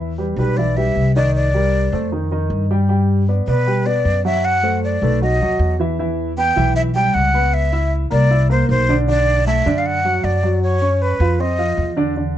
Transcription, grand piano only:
0.00 0.11 E3 medium
0.00 0.12 E4 medium
0.00 0.12 E5 medium
0.18 0.34 G3 medium
0.18 0.35 G4 medium
0.18 0.35 B4 medium
0.38 0.54 G3 medium
0.38 0.54 G4 medium
0.38 0.54 B4 medium
0.58 0.74 E3 medium
0.58 0.74 E4 medium
0.58 0.74 E5 medium
0.77 1.09 G3 medium
0.77 1.09 G4 medium
0.77 1.09 B4 medium
1.16 1.48 D#3 medium
1.16 1.48 D#4 medium
1.16 1.48 D#5 medium
1.54 1.86 G3 medium
1.54 1.86 G4 medium
1.54 1.86 A#4 medium
1.93 2.09 A3 medium
1.93 2.09 A4 medium
1.93 2.09 C5 medium
2.12 2.28 D#3 medium
2.12 2.28 D#4 medium
2.12 2.28 D#5 medium
2.31 2.63 D#3 medium
2.31 2.64 D#4 medium
2.31 2.64 D#5 medium
2.71 2.86 G3 medium
2.71 2.86 G4 medium
2.71 2.87 G5 medium
2.89 3.21 G3 medium
2.89 3.21 G4 medium
2.89 3.22 G5 medium
3.28 3.44 B3 medium
3.28 3.44 B4 medium
3.28 3.45 D5 medium
3.48 3.64 B3 medium
3.48 3.64 B4 medium
3.48 3.64 D5 medium
3.67 3.83 G3 medium
3.67 3.83 G4 medium
3.67 3.83 G5 medium
3.86 4.18 B3 medium
3.86 4.18 B4 medium
3.86 4.18 D5 medium
4.25 4.57 F#3 medium
4.25 4.57 F#4 medium
4.25 4.57 F#5 medium
4.63 4.95 A3 medium
4.63 4.95 A4 medium
4.63 4.95 C5 medium
5.02 5.18 A3 medium
5.02 5.18 A4 medium
5.02 5.19 B4 medium
5.22 5.38 F#3 medium
5.22 5.38 F#4 medium
5.22 5.38 F#5 medium
5.41 5.73 F#3 medium
5.41 5.73 F#4 medium
5.41 5.73 F#5 medium
5.80 5.96 E3 medium
5.80 5.96 E4 medium
5.80 5.96 E5 medium
5.99 6.31 E3 medium
5.99 6.31 E4 medium
5.99 6.31 E5 medium
6.38 6.53 B3 medium
6.38 6.54 B4 medium
6.38 6.54 B5 medium
6.56 6.88 E3 medium
6.56 6.89 E4 medium
6.56 6.89 E5 medium
6.96 7.27 G3 medium
6.96 7.27 G4 medium
6.96 7.28 G5 medium
7.34 7.66 B3 medium
7.34 7.66 B4 medium
7.34 7.66 B5 medium
7.73 8.04 E4 medium
7.73 8.04 E5 medium
7.73 8.05 E6 medium
8.10 8.27 A#3 medium
8.10 8.27 A#4 medium
8.10 8.27 A#5 medium
8.31 8.46 E4 medium
8.31 8.47 E5 medium
8.31 8.47 E6 medium
8.50 8.81 A#3 medium
8.50 8.82 A#4 medium
8.50 8.82 A#5 medium
8.89 9.05 D3 medium
8.89 9.05 D4 medium
8.89 9.05 D5 medium
9.08 9.39 D3 medium
9.08 9.40 D4 medium
9.08 9.40 D5 medium
9.47 9.62 A3 medium
9.47 9.63 A4 medium
9.47 9.63 A5 medium
9.66 9.98 D3 medium
9.66 9.98 D4 medium
9.66 9.98 D5 medium
10.05 10.36 F#3 medium
10.05 10.36 F#4 medium
10.05 10.36 F#5 medium
10.43 10.75 F#3 medium
10.43 10.75 F#4 medium
10.43 10.75 F#5 medium
10.81 11.13 C#4 medium
10.81 11.13 C#5 medium
10.81 11.13 C#6 medium
11.20 11.36 F3 medium
11.20 11.36 F4 medium
11.20 11.36 F5 medium
11.39 11.55 C4 medium
11.39 11.55 C5 medium
11.39 11.56 C6 medium
11.58 11.90 F3 medium
11.58 11.90 F4 medium
11.58 11.91 F5 medium
11.97 12.13 D3 medium
11.97 12.13 D4 medium
11.97 12.13 D5 medium
12.16 12.37 D3 medium
12.16 12.37 D4 medium
12.16 12.37 D5 medium

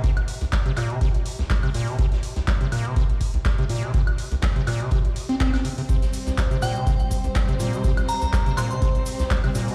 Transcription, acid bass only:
0.04 0.11 C3 loud
0.41 0.45 C2 medium
0.53 0.57 G3 medium
0.66 0.72 C3 loud
0.77 0.92 A#2 loud
0.90 0.99 C3 medium
1.01 1.09 C3 loud
1.39 1.43 C2 medium
1.50 1.55 G3 medium
1.63 1.70 C3 loud
1.75 1.89 A#2 loud
1.88 1.97 C3 medium
1.99 2.06 C3 loud
2.37 2.40 C2 medium
2.48 2.52 G3 medium
2.61 2.67 C3 loud
2.72 2.87 A#2 loud
2.85 2.95 C3 medium
2.97 3.04 C3 loud
3.34 3.38 C2 medium
3.45 3.50 G3 medium
3.59 3.65 C3 loud
3.70 3.84 A#2 loud
3.83 3.92 C3 medium
3.94 4.01 C3 loud
4.32 4.35 C2 medium
4.43 4.47 G3 medium
4.56 4.62 C3 medium
4.67 4.82 A#2 loud
4.80 4.90 C3 medium
4.92 4.99 C3 loud
5.29 5.35 C4 loud
5.40 5.51 C4 loud
5.54 5.57 C4 medium
5.65 5.69 C3 medium
5.78 5.82 C3 medium
5.89 5.96 C3 loud
6.27 6.31 C2 medium
6.38 6.42 G3 medium
6.51 6.57 C3 loud
6.62 6.77 A#2 loud
6.76 6.85 C3 medium
6.87 6.94 C3 loud
7.24 7.28 C2 medium
7.36 7.40 G3 medium
7.49 7.55 C3 loud
7.60 7.75 A#2 medium
7.73 7.82 C3 medium
7.84 7.92 C3 loud
8.22 8.26 C2 medium
8.33 8.38 G3 medium
8.46 8.52 C3 loud
8.57 8.72 A#2 loud
8.71 8.80 C3 medium
8.82 8.89 C3 loud
9.20 9.23 C2 medium
9.31 9.35 G3 medium
9.44 9.50 C3 loud
9.55 9.70 A#2 medium
9.68 9.74 C3 medium

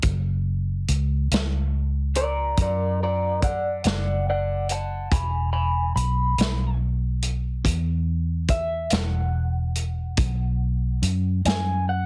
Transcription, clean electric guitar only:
2.16 2.58 A#4 medium
2.16 2.57 D5 medium
2.61 2.99 A#4 medium
2.61 3.01 D5 medium
3.03 3.41 A#4 medium
3.03 3.42 D5 medium
3.43 3.82 D5 medium
3.43 3.84 F#5 medium
3.86 4.25 D5 medium
3.86 4.27 F#5 medium
4.29 4.68 D5 medium
4.29 4.70 F#5 medium
4.71 5.10 F#5 medium
4.71 5.12 A5 medium
5.12 5.51 G#5 medium
5.12 5.52 B5 medium
5.53 5.93 G#5 medium
5.53 5.94 B5 medium
5.96 6.78 B5 medium
8.50 8.93 E5 medium
8.93 11.42 F#5 medium
11.46 11.87 G#5 medium
11.89 12.05 F#5 medium

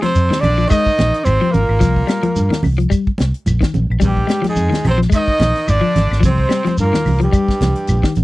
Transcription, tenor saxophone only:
0.02 0.42 C4 medium
0.41 0.68 D4 medium
0.68 1.26 D#4 loud
1.24 1.53 C4 medium
1.51 2.63 A#3 medium
4.04 4.43 G3 medium
4.48 4.84 G#3 medium
4.88 5.00 C4 medium
5.15 5.73 D#4 medium
5.72 6.25 D4 medium
6.25 6.75 C4 medium
6.81 7.19 A#3 medium
7.22 8.13 G3 medium

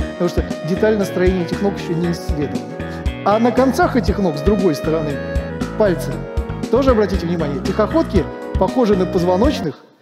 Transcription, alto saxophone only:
0.01 0.48 D#5 loud
0.50 1.04 D#5 loud
1.02 1.39 C#5 loud
1.39 1.80 B4 loud
1.79 2.06 A#4 loud
2.05 3.06 F#4 medium
4.11 5.13 D#5 loud
5.11 5.52 C#5 loud
5.50 5.87 B4 loud
5.87 6.15 B4 loud
6.13 7.15 A#4 medium
8.16 8.64 B4 medium
8.67 8.91 D#5 medium
8.93 9.16 D#5 medium
9.18 9.58 D#5 loud
9.57 9.64 F5 loud

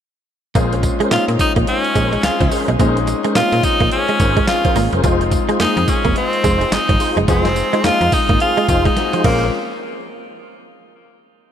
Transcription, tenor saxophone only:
1.13 1.25 F4 loud
1.41 1.53 D#4 loud
1.69 2.20 C#4 loud
2.24 2.66 F4 medium
3.36 3.66 F4 loud
3.64 3.92 D#4 loud
3.92 4.44 C#4 loud
4.48 4.90 F4 medium
5.61 5.91 D#4 loud
5.89 6.17 C#4 medium
6.17 6.75 C4 loud
6.73 7.18 D#4 loud
7.30 7.87 C4 loud
7.86 8.15 F4 loud
8.14 8.41 D#4 loud
8.41 8.67 F4 loud
8.69 8.88 F4 loud
8.86 9.25 D#4 medium
9.25 9.51 A#3 loud

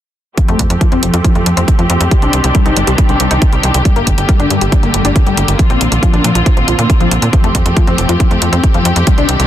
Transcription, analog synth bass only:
0.48 0.56 F2 medium
0.59 0.67 F2 loud
0.70 0.78 F2 medium
0.92 1.00 F2 medium
1.03 1.10 F1 medium
1.14 1.21 F2 medium
1.35 1.43 F2 medium
1.46 1.54 F2 medium
1.57 1.65 F2 medium
1.79 1.87 F2 medium
1.90 1.98 F2 loud
2.01 2.08 F2 medium
2.22 2.30 C2 medium
2.33 2.41 C2 medium
2.44 2.52 C2 medium
2.66 2.74 C2 medium
2.77 2.84 G1 medium
2.88 2.95 C2 medium
3.09 3.17 C2 medium
3.20 3.28 C2 loud
3.31 3.39 C2 medium
3.53 3.61 C2 medium
3.64 3.71 C2 medium
3.75 3.82 C2 medium
3.96 4.04 G1 medium
4.07 4.15 G1 medium
4.18 4.26 G1 medium
4.40 4.47 G1 medium
4.51 4.58 G2 medium
4.61 4.69 G1 medium
4.83 4.91 G1 medium
4.94 5.02 G1 medium
5.05 5.13 G1 medium
5.27 5.34 G1 medium
5.37 5.45 G1 medium
5.48 5.56 G1 medium
5.70 5.78 A#1 medium
5.81 5.89 A#1 medium
5.92 6.00 A#1 medium
6.13 6.21 A#1 medium
6.24 6.32 A#2 medium
6.35 6.43 A#1 medium
6.57 6.65 A#1 medium
6.68 6.76 A#1 medium
6.79 6.87 A#2 medium
7.00 7.08 A#1 medium
7.11 7.19 A#1 loud
7.22 7.30 A#2 medium
7.44 7.52 F2 medium
7.55 7.63 F2 medium
7.66 7.74 F2 medium
7.87 7.95 F2 medium
7.98 8.06 F1 medium
8.09 8.17 F2 medium
8.31 8.39 F2 medium
8.42 8.50 F2 loud
8.53 8.60 F2 medium
8.75 8.82 F2 medium
8.85 8.93 F2 medium
8.96 9.04 F2 medium
9.18 9.26 C2 medium
9.29 9.37 C2 loud
9.40 9.46 C2 medium

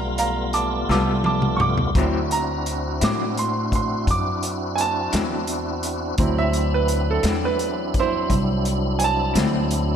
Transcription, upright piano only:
0.00 1.92 A3 soft
0.00 1.93 B3 soft
0.00 1.93 F4 soft
0.00 0.16 F5 medium
0.00 0.18 A#5 medium
0.19 0.52 F5 medium
0.19 0.54 A#5 medium
0.54 0.87 A5 medium
0.54 0.89 D6 medium
0.90 1.23 A5 medium
0.90 1.24 D6 medium
1.26 1.59 A5 medium
1.26 1.59 D6 medium
1.57 1.61 C#6 medium
1.61 1.95 D6 medium
1.96 2.98 F#3 soft
1.96 2.98 C4 soft
1.96 2.98 E4 soft
2.32 3.00 A#5 medium
3.04 3.37 D6 medium
3.39 3.72 C6 medium
3.75 4.08 C6 medium
4.11 4.44 D6 medium
4.76 4.79 G#5 medium
4.81 6.34 A5 medium
6.20 6.66 F#3 soft
6.20 6.66 C4 soft
6.20 6.67 E4 soft
6.38 6.72 E5 medium
6.74 7.07 B4 medium
7.11 7.43 A4 medium
7.45 7.95 B4 medium
8.00 8.30 E4 medium
8.00 8.32 C5 medium
8.99 9.02 G#5 medium
9.04 9.96 A5 medium

